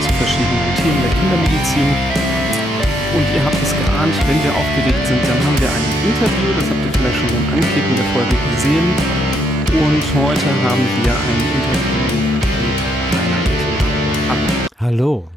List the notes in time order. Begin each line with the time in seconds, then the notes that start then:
0.05 F1 F2 F5, crash
0.09 C3 F3, kick
0.43 F1 F2 C3 F3
0.77 F1 F2 C3 F3, snare, open hi-hat
1.10 D2 F2 C3 F3, kick
1.44 C2 C3 G3 C4 G5, kick, open hi-hat
1.77 F5
1.81 C2 C3 G3 C4
2.10 C2 C3 E5
2.14 G3 C4, snare, open hi-hat
2.48 A2 C3 G3 C4
2.80 G1 D5, kick, open hi-hat
2.85 G2 D3 G3
3.17 G1 G2 D3 G3
3.52 G1 G2 D3 G3, snare, open hi-hat
3.86 G2 D3 G3, kick
4.19 D2 D3 A3 D4 F5, kick, open hi-hat
4.39 snare
4.54 D2 D3 A3 D4 E5
4.88 C2 D3 A3 D4 D5, kick
5.23 D2 D3 A3 D4, snare
5.40 snare
5.57 D2 D3 A3 D4, kick, crash
5.91 ride
6.26 C2 C3 G3 C4, snare, ride
6.60 D2 D3 A3, ride
6.94 D2 D3 A3 D4, kick, ride
7.27 D2 D3 A3, ride
7.62 G2 G3 D4 G4, snare, ride
7.97 ride
8.30 D2 D3 A3 D4, kick, ride
8.65 ride
8.98 C2 C3 G3 C4, snare, ride
9.33 D2 D3 A3, ride
9.67 D2 D3 A3 D4, kick, ride
10.00 D2 D3 A3, ride
10.36 G2 G3 D4 G4, snare, ride
10.70 ride
11.04 D2 D3 A3 D4, kick, crash
11.40 ride
11.72 C2 C3 G3 C4, snare, ride
12.07 D2 D3 A3, ride
12.42 C2 C3 G3 C4, kick, ride
12.78 ride
13.10 F2 F3 C4 F4, snare, ride
13.45 D2 D3 A3 D4, kick, ride
13.78 D2 D3 A3 D4, kick, ride
14.14 ride
14.47 C2 C3 G3 C4, snare, ride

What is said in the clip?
zu verschiedenen Themen der Kindermedizin. Und ihr habt es geahnt, wenn wir aufgeregt sind, dann haben wir ein Interview, das habt ihr vielleicht schon beim Anklicken der Folge gesehen. Und heute haben wir ein Interview mit Rainer Rettinger. Hallo. Hallo.